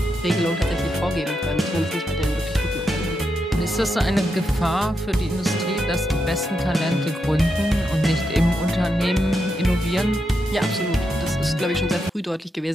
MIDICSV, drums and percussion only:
0, 0, Header, 1, 2, 480
1, 0, Start_track
1, 0, Tempo, 645161
1, 701, Time_signature, 4, 2, 24, 8
1, 8998, End_track
2, 0, Start_track
2, 0, Title_t, "Drums"
2, 103, Note_on_c, 9, 42, 41
2, 177, Note_off_c, 9, 42, 0
2, 223, Note_on_c, 9, 38, 100
2, 297, Note_off_c, 9, 38, 0
2, 340, Note_on_c, 9, 42, 45
2, 415, Note_off_c, 9, 42, 0
2, 461, Note_on_c, 9, 36, 94
2, 461, Note_on_c, 9, 42, 65
2, 535, Note_off_c, 9, 42, 0
2, 536, Note_off_c, 9, 36, 0
2, 580, Note_on_c, 9, 42, 51
2, 655, Note_off_c, 9, 42, 0
2, 702, Note_on_c, 9, 42, 80
2, 776, Note_off_c, 9, 42, 0
2, 824, Note_on_c, 9, 42, 54
2, 899, Note_off_c, 9, 42, 0
2, 944, Note_on_c, 9, 42, 67
2, 1018, Note_off_c, 9, 42, 0
2, 1060, Note_on_c, 9, 42, 47
2, 1134, Note_off_c, 9, 42, 0
2, 1181, Note_on_c, 9, 38, 104
2, 1256, Note_off_c, 9, 38, 0
2, 1300, Note_on_c, 9, 42, 51
2, 1375, Note_off_c, 9, 42, 0
2, 1421, Note_on_c, 9, 42, 65
2, 1496, Note_off_c, 9, 42, 0
2, 1542, Note_on_c, 9, 42, 52
2, 1616, Note_off_c, 9, 42, 0
2, 1661, Note_on_c, 9, 36, 77
2, 1661, Note_on_c, 9, 42, 75
2, 1735, Note_off_c, 9, 42, 0
2, 1736, Note_off_c, 9, 36, 0
2, 1780, Note_on_c, 9, 42, 52
2, 1854, Note_off_c, 9, 42, 0
2, 1896, Note_on_c, 9, 42, 76
2, 1900, Note_on_c, 9, 36, 90
2, 1970, Note_off_c, 9, 42, 0
2, 1975, Note_off_c, 9, 36, 0
2, 2019, Note_on_c, 9, 42, 39
2, 2093, Note_off_c, 9, 42, 0
2, 2140, Note_on_c, 9, 38, 102
2, 2214, Note_off_c, 9, 38, 0
2, 2258, Note_on_c, 9, 42, 44
2, 2333, Note_off_c, 9, 42, 0
2, 2377, Note_on_c, 9, 42, 67
2, 2451, Note_off_c, 9, 42, 0
2, 2499, Note_on_c, 9, 42, 48
2, 2574, Note_off_c, 9, 42, 0
2, 2620, Note_on_c, 9, 42, 80
2, 2621, Note_on_c, 9, 36, 93
2, 2695, Note_off_c, 9, 36, 0
2, 2695, Note_off_c, 9, 42, 0
2, 2742, Note_on_c, 9, 42, 54
2, 2816, Note_off_c, 9, 42, 0
2, 2862, Note_on_c, 9, 42, 66
2, 2936, Note_off_c, 9, 42, 0
2, 2977, Note_on_c, 9, 42, 49
2, 2982, Note_on_c, 9, 36, 83
2, 3052, Note_off_c, 9, 42, 0
2, 3056, Note_off_c, 9, 36, 0
2, 3101, Note_on_c, 9, 38, 105
2, 3175, Note_off_c, 9, 38, 0
2, 3220, Note_on_c, 9, 42, 48
2, 3294, Note_off_c, 9, 42, 0
2, 3339, Note_on_c, 9, 36, 79
2, 3341, Note_on_c, 9, 42, 61
2, 3414, Note_off_c, 9, 36, 0
2, 3416, Note_off_c, 9, 42, 0
2, 3460, Note_on_c, 9, 42, 48
2, 3535, Note_off_c, 9, 42, 0
2, 3580, Note_on_c, 9, 42, 78
2, 3654, Note_off_c, 9, 42, 0
2, 3700, Note_on_c, 9, 42, 52
2, 3775, Note_off_c, 9, 42, 0
2, 3818, Note_on_c, 9, 42, 73
2, 3821, Note_on_c, 9, 36, 85
2, 3893, Note_off_c, 9, 42, 0
2, 3896, Note_off_c, 9, 36, 0
2, 3942, Note_on_c, 9, 42, 41
2, 4016, Note_off_c, 9, 42, 0
2, 4061, Note_on_c, 9, 38, 103
2, 4136, Note_off_c, 9, 38, 0
2, 4180, Note_on_c, 9, 42, 46
2, 4254, Note_off_c, 9, 42, 0
2, 4297, Note_on_c, 9, 42, 64
2, 4371, Note_off_c, 9, 42, 0
2, 4418, Note_on_c, 9, 42, 48
2, 4492, Note_off_c, 9, 42, 0
2, 4539, Note_on_c, 9, 42, 77
2, 4541, Note_on_c, 9, 36, 94
2, 4614, Note_off_c, 9, 42, 0
2, 4615, Note_off_c, 9, 36, 0
2, 4661, Note_on_c, 9, 42, 54
2, 4736, Note_off_c, 9, 42, 0
2, 4782, Note_on_c, 9, 42, 63
2, 4857, Note_off_c, 9, 42, 0
2, 4899, Note_on_c, 9, 42, 49
2, 4973, Note_off_c, 9, 42, 0
2, 5021, Note_on_c, 9, 38, 109
2, 5095, Note_off_c, 9, 38, 0
2, 5141, Note_on_c, 9, 42, 48
2, 5216, Note_off_c, 9, 42, 0
2, 5263, Note_on_c, 9, 42, 66
2, 5337, Note_off_c, 9, 42, 0
2, 5383, Note_on_c, 9, 42, 49
2, 5457, Note_off_c, 9, 42, 0
2, 5501, Note_on_c, 9, 36, 83
2, 5501, Note_on_c, 9, 42, 72
2, 5576, Note_off_c, 9, 36, 0
2, 5576, Note_off_c, 9, 42, 0
2, 5620, Note_on_c, 9, 42, 51
2, 5695, Note_off_c, 9, 42, 0
2, 5739, Note_on_c, 9, 42, 76
2, 5741, Note_on_c, 9, 36, 86
2, 5813, Note_off_c, 9, 42, 0
2, 5815, Note_off_c, 9, 36, 0
2, 5861, Note_on_c, 9, 42, 40
2, 5936, Note_off_c, 9, 42, 0
2, 5980, Note_on_c, 9, 38, 102
2, 6055, Note_off_c, 9, 38, 0
2, 6100, Note_on_c, 9, 42, 47
2, 6175, Note_off_c, 9, 42, 0
2, 6218, Note_on_c, 9, 42, 66
2, 6220, Note_on_c, 9, 36, 92
2, 6292, Note_off_c, 9, 42, 0
2, 6295, Note_off_c, 9, 36, 0
2, 6339, Note_on_c, 9, 42, 53
2, 6413, Note_off_c, 9, 42, 0
2, 6459, Note_on_c, 9, 42, 78
2, 6534, Note_off_c, 9, 42, 0
2, 6582, Note_on_c, 9, 42, 51
2, 6656, Note_off_c, 9, 42, 0
2, 6702, Note_on_c, 9, 42, 67
2, 6777, Note_off_c, 9, 42, 0
2, 6817, Note_on_c, 9, 42, 49
2, 6821, Note_on_c, 9, 36, 87
2, 6892, Note_off_c, 9, 42, 0
2, 6896, Note_off_c, 9, 36, 0
2, 6940, Note_on_c, 9, 38, 107
2, 7014, Note_off_c, 9, 38, 0
2, 7059, Note_on_c, 9, 42, 51
2, 7134, Note_off_c, 9, 42, 0
2, 7179, Note_on_c, 9, 36, 82
2, 7179, Note_on_c, 9, 42, 61
2, 7253, Note_off_c, 9, 36, 0
2, 7254, Note_off_c, 9, 42, 0
2, 7302, Note_on_c, 9, 42, 48
2, 7377, Note_off_c, 9, 42, 0
2, 7421, Note_on_c, 9, 42, 81
2, 7495, Note_off_c, 9, 42, 0
2, 7540, Note_on_c, 9, 42, 53
2, 7615, Note_off_c, 9, 42, 0
2, 7658, Note_on_c, 9, 42, 74
2, 7661, Note_on_c, 9, 36, 90
2, 7732, Note_off_c, 9, 42, 0
2, 7735, Note_off_c, 9, 36, 0
2, 7782, Note_on_c, 9, 42, 40
2, 7856, Note_off_c, 9, 42, 0
2, 7902, Note_on_c, 9, 38, 102
2, 7976, Note_off_c, 9, 38, 0
2, 8019, Note_on_c, 9, 42, 48
2, 8094, Note_off_c, 9, 42, 0
2, 8139, Note_on_c, 9, 42, 70
2, 8140, Note_on_c, 9, 36, 94
2, 8213, Note_off_c, 9, 42, 0
2, 8215, Note_off_c, 9, 36, 0
2, 8259, Note_on_c, 9, 42, 50
2, 8333, Note_off_c, 9, 42, 0
2, 8380, Note_on_c, 9, 42, 81
2, 8455, Note_off_c, 9, 42, 0
2, 8502, Note_on_c, 9, 42, 55
2, 8576, Note_off_c, 9, 42, 0
2, 8622, Note_on_c, 9, 42, 65
2, 8697, Note_off_c, 9, 42, 0
2, 8738, Note_on_c, 9, 42, 48
2, 8812, Note_off_c, 9, 42, 0
2, 8860, Note_on_c, 9, 38, 107
2, 8934, Note_off_c, 9, 38, 0
2, 8998, End_track
0, 0, End_of_file